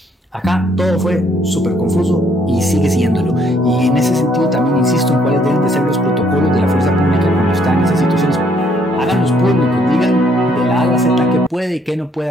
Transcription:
0.44 1.86 F#2 medium
0.44 3.30 F#2 medium
0.44 3.30 E3 medium
0.44 3.30 G#4 medium
0.44 3.30 A4 medium
0.44 11.47 F#5 medium
0.61 1.50 A3 soft
0.79 1.32 E4 soft
0.98 1.68 F#4 medium
1.16 2.58 E3 soft
1.34 2.22 E4 soft
1.52 2.04 A3 soft
1.69 2.41 F#4 soft
1.87 3.32 F#2 medium
2.05 2.94 A3 soft
2.23 2.75 E4 soft
2.41 3.12 F#4 soft
2.59 3.39 E3 soft
2.77 3.39 E4 soft
2.95 3.39 A3 soft
3.13 3.86 F#4 medium
3.31 4.75 B2 medium
3.31 6.19 B2 medium
3.31 6.19 F#3 medium
3.31 6.19 D#4 medium
3.31 6.19 B4 medium
3.49 4.38 B3 soft
3.67 4.20 D#4 soft
3.86 4.57 F#4 medium
4.04 5.48 F#3 soft
4.22 5.11 D#4 medium
4.39 4.93 B3 medium
4.57 5.31 F#4 soft
4.76 6.21 B2 medium
4.95 5.84 B3 soft
5.12 5.65 D#4 soft
5.31 6.03 F#4 medium
5.49 6.93 F#3 medium
5.66 6.28 D#4 soft
5.85 6.29 B3 medium
6.03 6.75 F#4 medium
6.21 7.65 F#2 medium
6.21 9.08 F#2 medium
6.21 9.08 E3 medium
6.21 9.08 G#4 medium
6.21 9.08 A4 medium
6.40 7.29 A3 soft
6.57 7.11 C#4 soft
6.75 7.48 F#4 medium
6.94 8.38 E3 soft
7.12 8.01 C#4 soft
7.30 7.83 A3 soft
7.49 8.21 F#4 soft
7.66 9.11 F#2 medium
7.85 8.74 A3 medium
8.02 8.56 C#4 medium
8.21 8.93 F#4 medium
8.39 9.18 E3 medium
8.57 9.18 C#4 soft
8.75 9.18 A3 medium
8.93 9.65 F#4 medium
9.11 10.54 B2 medium
9.11 11.47 B2 medium
9.11 11.47 F#3 medium
9.11 11.47 D#4 medium
9.11 11.47 B4 medium
9.28 10.18 B3 soft
9.47 10.00 D#4 soft
9.65 10.37 F#4 medium
9.83 11.27 F#3 soft
10.02 10.90 D#4 medium
10.20 10.72 B3 medium
10.38 11.09 F#4 medium
10.55 11.47 B2 medium
10.73 11.47 B3 soft
10.91 11.45 D#4 medium
11.10 11.47 F#4 medium
11.27 11.47 F#3 medium

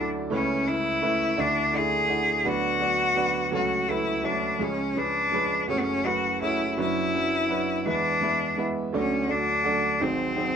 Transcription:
0.00 0.27 D2 medium
0.00 0.27 D3 medium
0.00 0.34 F#3 medium
0.00 0.34 D4 medium
0.00 0.31 E4 medium
0.00 0.34 A4 medium
0.00 0.34 D5 medium
0.00 0.34 E5 medium
0.30 1.35 C#2 medium
0.30 1.34 C#3 medium
0.30 0.59 A3 medium
0.30 0.60 C#4 medium
0.30 0.69 C#4 medium
0.30 0.60 E4 medium
0.30 0.60 B4 medium
0.30 0.61 C#5 medium
0.66 0.95 A3 medium
0.66 0.95 C#4 medium
0.66 0.96 E4 medium
0.66 1.41 E4 loud
0.66 0.96 B4 medium
0.66 0.96 E5 medium
1.02 1.35 A3 medium
1.02 1.38 C#4 medium
1.02 1.36 E4 medium
1.02 1.39 B4 medium
1.02 1.37 E5 medium
1.37 2.41 D2 medium
1.37 2.41 D3 medium
1.37 1.66 A3 medium
1.37 1.66 D4 medium
1.37 1.78 D4 loud
1.37 1.67 E4 medium
1.37 1.67 D5 medium
1.37 1.67 E5 medium
1.72 2.02 A3 medium
1.72 2.02 D4 medium
1.72 2.02 E4 medium
1.72 2.02 D5 medium
1.72 2.03 E5 medium
1.77 2.49 G#4 loud
2.08 2.45 A3 medium
2.08 2.44 D4 medium
2.08 2.45 E4 medium
2.08 2.45 D5 medium
2.08 2.46 F#5 medium
2.44 3.49 D2 medium
2.44 3.49 D3 medium
2.44 2.74 F#3 medium
2.44 2.74 B3 medium
2.44 2.74 D4 medium
2.44 3.53 F#4 loud
2.44 2.74 B4 medium
2.44 2.75 D5 medium
2.80 3.09 F#3 medium
2.80 3.09 B3 medium
2.80 3.10 D4 medium
2.80 3.10 B4 medium
2.80 3.10 D5 medium
3.15 3.50 F#3 medium
3.15 3.53 B3 medium
3.15 3.53 D4 medium
3.15 3.53 B4 medium
3.15 3.54 D5 medium
3.51 4.57 C#2 medium
3.51 3.81 F#3 medium
3.51 3.82 A3 medium
3.51 3.82 C#4 medium
3.51 3.91 F#4 loud
3.51 3.82 A4 medium
3.51 3.82 C#5 medium
3.88 4.17 F#3 medium
3.88 4.18 A3 medium
3.88 4.18 C#4 medium
3.88 4.27 E4 loud
3.88 4.18 A4 medium
3.88 4.18 B4 medium
4.23 4.60 F#3 medium
4.23 4.60 A3 medium
4.23 4.64 D4 medium
4.23 4.61 A4 medium
4.23 4.59 C#5 medium
4.23 4.61 E5 medium
4.59 5.65 C#2 medium
4.59 4.89 F3 medium
4.59 4.89 G#3 medium
4.59 4.90 C#4 medium
4.59 5.00 C#4 medium
4.59 4.90 G#4 medium
4.59 4.90 C#5 medium
4.95 5.25 F3 medium
4.95 5.25 G#3 soft
4.95 5.26 C#4 medium
4.95 5.68 D4 loud
4.95 5.26 G#4 soft
4.95 5.26 B4 medium
5.32 5.69 F3 medium
5.32 5.70 G#3 medium
5.32 5.67 G#4 medium
5.32 5.70 B4 medium
5.32 5.68 C#5 medium
5.68 6.74 F#1 medium
5.68 6.74 F#2 medium
5.68 5.98 F#3 medium
5.68 5.98 A3 medium
5.68 5.98 C#4 medium
5.68 5.81 C#4 loud
5.68 5.99 G#4 medium
5.68 5.99 C#5 medium
5.79 5.85 B3 medium
5.83 6.07 C#4 loud
6.04 6.34 F#3 medium
6.04 6.34 A3 medium
6.04 6.34 C#4 medium
6.04 6.41 F#4 loud
6.04 6.35 G#4 medium
6.04 6.35 B4 medium
6.41 6.76 F#3 medium
6.41 6.78 A3 medium
6.41 6.76 C#4 medium
6.41 6.75 E4 medium
6.41 6.79 G#4 medium
6.41 6.78 C#5 medium
6.77 7.82 F#1 medium
6.77 7.82 F#2 medium
6.77 7.07 F#3 medium
6.77 7.07 C#4 medium
6.77 7.07 D4 medium
6.77 7.83 E4 loud
6.77 7.08 B4 medium
6.77 7.08 C#5 medium
7.14 7.43 F#3 medium
7.14 7.43 C#4 medium
7.14 7.43 D4 medium
7.14 7.43 B4 soft
7.14 7.43 C#5 medium
7.49 7.86 F#3 medium
7.49 7.86 C#4 medium
7.49 7.86 D4 medium
7.49 7.85 B4 medium
7.49 7.86 C#5 medium
7.86 8.90 E2 medium
7.86 8.90 E3 medium
7.86 8.15 G#3 medium
7.86 8.15 B3 medium
7.86 8.63 D4 loud
7.86 8.15 E4 medium
7.86 8.15 B4 medium
7.86 8.16 E5 medium
8.21 8.50 G#3 medium
8.21 8.50 B3 medium
8.21 8.51 E4 medium
8.21 8.51 B4 medium
8.21 8.51 E5 medium
8.57 8.93 G#3 medium
8.57 8.93 B3 medium
8.57 8.94 E4 medium
8.57 8.94 B4 medium
8.57 8.94 E5 medium
8.93 9.96 D2 medium
8.93 9.96 D3 medium
8.93 9.22 F#3 medium
8.93 9.22 A3 medium
8.93 9.32 C#4 medium
8.93 9.22 D4 medium
8.93 9.22 A4 medium
8.93 9.22 D5 medium
9.27 9.56 F#3 medium
9.27 9.57 A3 medium
9.27 9.57 D4 medium
9.27 10.03 D4 loud
9.27 9.57 A4 medium
9.27 9.57 D5 medium
9.64 9.98 F#3 medium
9.64 10.00 A3 medium
9.64 10.01 D4 medium
9.64 10.01 A4 medium
9.64 10.01 D5 medium
10.00 10.56 G#1 medium
10.00 10.56 G#2 medium
10.00 10.28 F#3 medium
10.00 10.29 C4 medium
10.00 10.56 C4 loud
10.00 10.29 D#4 medium
10.00 10.29 G#4 medium
10.00 10.29 C5 medium
10.36 10.56 F#3 medium
10.36 10.56 C4 medium
10.36 10.56 D#4 medium
10.36 10.56 G#4 medium
10.36 10.56 C5 medium

